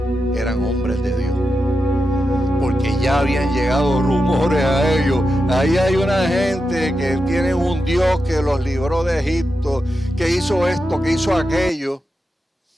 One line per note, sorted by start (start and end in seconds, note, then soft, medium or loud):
0.00 11.69 B1 medium
0.00 11.69 F#2 medium
0.00 0.20 B3 medium
0.00 11.69 B3 medium
0.00 10.98 F#4 medium
0.00 11.63 B4 medium
1.16 3.10 C#4 medium
3.09 5.02 D4 loud
5.00 5.69 C#4 medium
5.94 6.91 B3 medium
6.90 7.88 C#4 medium
9.57 11.69 E4 medium
9.86 11.69 E5 medium
10.32 10.84 D4 medium
10.49 11.69 G#4 medium
10.82 11.69 E4 loud